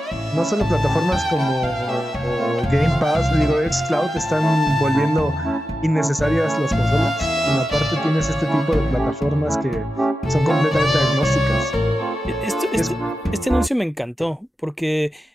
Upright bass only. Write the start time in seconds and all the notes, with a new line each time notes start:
0.11 A1
0.61 A1
1.12 E2
1.62 A1
2.14 F1
2.63 F1
3.15 C2
3.66 F1
4.16 A1
4.67 A1
5.18 E2
5.69 A1
6.19 A1
6.71 A1
7.21 E2
7.71 A1
8.20 A1
8.72 A1
9.22 E2
9.73 A1
10.23 F1
10.73 F1
11.23 C2
11.74 A1
12.25 A#1
12.75 A#1
13.25 F2
13.50 D2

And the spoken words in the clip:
no solo plataformas como Game Pass, digo, Xcloud están volviendo innecesarias las consolas, sino aparte tienes este tipo de plataformas que son completamente agnósticas. E- Esto, Es- este, este anuncio me encantó porque